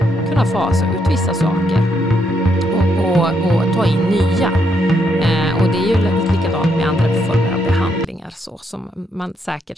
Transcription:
0.00 8.05 F#2 medium
0.00 0.34 A#2 medium
0.00 8.05 F#3 medium
0.00 8.05 C#4 medium
0.00 8.05 E4 medium
0.00 8.05 A#4 medium
0.00 8.05 A#5 medium
0.36 0.49 A#2 medium
0.71 0.93 F#2 medium
1.06 1.28 F#2 medium
1.41 1.74 E3 medium
1.76 2.09 A#2 medium
2.10 2.24 A#2 medium
2.45 2.67 F#2 medium
2.80 3.02 F#2 medium
3.15 3.48 E3 medium
3.50 3.83 A#2 medium
3.85 3.98 A#2 medium
4.20 4.42 F#2 medium
4.54 4.77 F#2 medium
4.89 5.23 E3 medium
5.24 5.57 A#2 medium
5.59 5.73 A#2 medium
5.94 6.16 F#2 medium
6.29 6.51 F#2 medium
6.64 6.97 E3 medium
6.99 7.32 A#2 medium
7.34 7.47 A#2 medium
7.68 7.91 F#2 medium

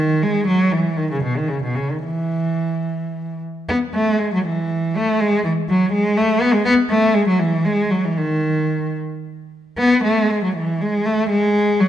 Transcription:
0.00 0.24 D#3 medium
0.23 0.48 G#3 medium
0.47 0.72 F#3 medium
0.72 0.98 E3 medium
0.97 1.10 D#3 medium
1.11 1.24 C#3 medium
1.23 1.36 B2 medium
1.37 1.50 D#3 medium
1.49 1.62 C#3 medium
1.63 1.76 B2 medium
1.76 1.90 C#3 medium
1.91 2.04 D#3 medium
2.04 3.39 E3 medium
3.69 3.77 B3 medium
3.94 4.19 A3 medium
4.19 4.32 G#3 medium
4.34 4.46 F#3 medium
4.45 4.95 E3 medium
4.97 5.21 A3 medium
5.21 5.45 G#3 medium
5.44 5.52 E3 medium
5.69 5.93 F#3 medium
5.93 6.16 G#3 medium
6.18 6.41 A3 medium
6.42 6.53 B3 medium
6.53 6.65 G#3 medium
6.65 6.73 B3 loud
6.90 7.14 A3 medium
7.15 7.27 G#3 medium
7.28 7.40 F#3 medium
7.39 7.65 E3 medium
7.66 7.92 G#3 medium
7.91 8.04 F#3 medium
8.05 8.18 E3 medium
8.18 8.97 D#3 medium
9.78 10.02 B3 medium
10.04 10.29 A3 medium
10.30 10.42 G#3 medium
10.44 10.55 F#3 medium
10.56 10.80 E3 medium
10.81 11.05 G#3 medium
11.06 11.30 A3 medium
11.30 11.78 G#3 medium
11.80 11.88 F#3 medium

